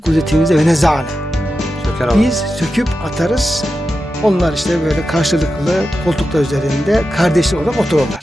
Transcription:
<<
  \new Staff \with { instrumentName = "Clean electric guitar" } { \time 4/4 \key d \mixolydian \tempo 4 = 118 g,8 g8 b8 d'8 d8 b8 d'8 g8 | g,8 g8 b8 d'8 d8 b8 d'8 d8 | d8 fis8 a8 d'8 fis8 a8 c'16 d'16 fis8 | d8 fis8 a8 d'8 fis8 a8 d'8 g,8 | }
  \new Staff \with { instrumentName = "Twelve-string acoustic guitar" } { \time 4/4 \key d \mixolydian <g, d g b d'>8. <g b d'>8. <d g b d'>4~ <d g b d'>16 <g b d'>16 <d g b d'>8 <d g b d'>8 | <g, d g b d'>8. <g b d'>8. <d g b d'>4~ <d g b d'>16 <g b d'>16 <d g b d'>8 <d fis a d'>8 | <d fis a d'>8. <fis a d'>8. <d fis a d'>4~ <d fis a d'>16 <fis a d'>16 <d fis a d'>8 <d fis a d'>8 | <d fis a d'>8. <fis a d'>8. <d fis a d'>4~ <d fis a d'>16 <fis a d'>16 <d fis a d'>8 <d g b d'>8 | }
  \new Staff \with { instrumentName = "Fingered electric bass" } { \clef bass \time 4/4 \key d \mixolydian g,,8 g,,8 g,,8 g,,8 g,,8 g,,8 g,,8 g,,8 | g,,8 g,,8 g,,8 g,,8 g,,8 g,,8 g,,8 d,8~ | d,8 d,8 d,8 d,8 d,8 d,8 d,8 d,8 | d,8 d,8 d,8 d,8 d,8 d,8 d,8 g,,8 | }
  \new DrumStaff \with { instrumentName = "Drums" } \drummode { \time 4/4 <hh bd>8 <hh bd>8 <hh sn>8 <hh bd>8 hh8 <hh bd>8 <hh sn>8 <hh bd>8 | <hh bd>8 hh8 <hh sn>8 <hh bd>8 hh8 <hh bd>8 <hh sn>8 <hh bd>8 | hh8 <hh bd>8 <hh sn>8 <hh bd>8 hh8 <hh bd>8 <hh sn>8 <hh bd>8 | <hh bd>8 hh8 <hh sn>8 <hh bd>8 hh8 <hh bd>8 sn16 sn16 sn16 sn16 | }
>>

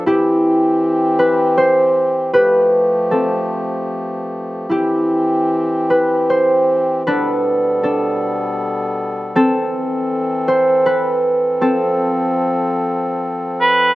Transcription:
<<
  \new Staff \with { instrumentName = "Bagpipes" } { \time 3/4 \key f \lydian \tempo 4 = 78 r2. | r2. | r2. | r2. |
r2. | r2 r8 b'8 | }
  \new Staff \with { instrumentName = "Harp" } { \time 3/4 \key f \lydian <e' g'>4. b'8 c''4 | <g' b'>4 <c' a'>4. r8 | <e' g'>4. b'8 c''4 | <d' b'>4 <d' a'>4. r8 |
<c' a'>4. c''8 b'4 | <c' a'>2~ <c' a'>8 r8 | }
  \new Staff \with { instrumentName = "Harmonium" } { \time 3/4 \key f \lydian g'2. | g'2.~ | g'2. | a'2.~ |
a'2.~ | a'2. | }
  \new Staff \with { instrumentName = "Harmonium" } { \clef bass \time 3/4 \key f \lydian << { c'2. | a2. | c'2. | <b, b>2. |
c'2.~ | c'2. | } \\ { e2. | f2. | e2. | g2. |
e2. | f2. | } >> }
>>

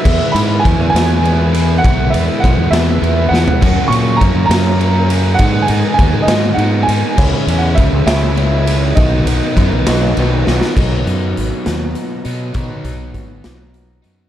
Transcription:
<<
  \new Staff \with { instrumentName = "Upright piano" } { \time 6/8 \key b \major \tempo 4. = 67 e''8 b''8 gis''8 gis''4. | fis''8 e''8 fis''8 e''4 fis''8~ | fis''8 cis'''8 ais''8 ais''4. | fis''8 gis''8 gis''8 dis''8 fis''8 gis''8~ |
gis''8. fis''16 e''8 e''4. | dis''2 r4 | r2. | r2. | }
  \new Staff \with { instrumentName = "Overdriven electric guitar" } { \time 6/8 \key b \major <e gis b e'>8 <gis b e'>8 <e gis b e'>8 <gis b e'>8 <e gis b e'>8 <gis b e'>8 | <e gis b e'>8 <gis b e'>8 <e gis b e'>8 <gis b e'>8 <e gis b e'>8 <gis b e'>8 | <fis, cis fis ais cis'>8 <fis ais cis'>8 <cis fis ais cis'>8 <fis ais cis'>8 <cis fis ais cis'>8 <fis ais cis'>8 | <gis, dis gis b dis'>8 <gis b dis'>8 <dis gis b dis'>8 <gis b dis'>8 <dis gis b dis'>8 <gis b dis'>8 |
<cis gis cis' e'>8 <gis cis' e'>8 <cis gis cis' e'>8 <gis cis' e'>8 <cis gis cis' e'>8 <gis cis' e'>8 | <b, dis fis b dis'>8 <fis b dis'>8 <dis fis b dis'>8 <fis b dis'>8 <dis fis b dis'>8 <fis b dis'>8 | <b, fis b dis'>2~ <b, fis b dis'>8 <b, fis b dis'>8 | <b, fis b dis'>2~ <b, fis b dis'>8 <b, fis b dis'>8 | }
  \new Staff \with { instrumentName = "Fingered electric bass" } { \clef bass \time 6/8 \key b \major e,16 r16 gis,8 e,16 e,16 e,4. | b,,8 e,16 r16 b,,16 e,16 e,8 e,8 e,16 r16 | fis,16 r16 ais,8 fis,16 fis,16 fis,4. | gis,8 gis,16 r16 dis,16 gis,16 gis,8 gis,8 gis,16 r16 |
cis,16 r16 e,8 cis,16 cis,16 cis,4. | b,,8 b,,16 r16 fis,16 b,,16 b,,8 b,,8 b,,16 r16 | b,,8 fis,8 gis,,16 r16 dis,8 r8 b,8 | b,16 r16 b,,8 gis,,8 b,,4 fis,8 | }
  \new DrumStaff \with { instrumentName = "Drums" } \drummode { \time 6/8 <cymc bd>8 cymr8 <bd cymr>8 <cymr sn>8 cymr8 cymr8 | <bd cymr>8 cymr8 <bd cymr>8 <cymr sn>8 cymr8 sn16 tomfh16 | <cymc bd>8 cymr8 <bd cymr>8 <cymr sn>8 cymr8 cymr8 | <bd cymr>8 cymr8 <bd cymr>8 <cymr sn>8 cymr8 cymr8 |
<cymc bd>8 cymr8 <bd cymr>8 <cymr sn>8 cymr8 cymr8 | <bd cymr>8 cymr8 <bd cymr>8 <cymr sn>8 cymr8 sn16 sn16 | <cymc bd>8 hh8 hh8 <hh sn>8 hh8 hh8 | <hh bd>8 hh8 <hh bd>8 <hh sn>8 hh8 hh8 | }
>>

